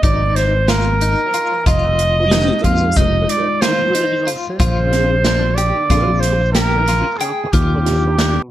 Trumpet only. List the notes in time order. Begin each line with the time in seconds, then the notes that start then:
0.03 D5
0.36 C5
0.69 A#4
1.66 D#5
2.63 F5
2.97 D#5
3.29 D5
3.61 C5
4.58 C5
5.55 D5
6.20 C5
6.52 A#4
7.18 G#4
7.51 G4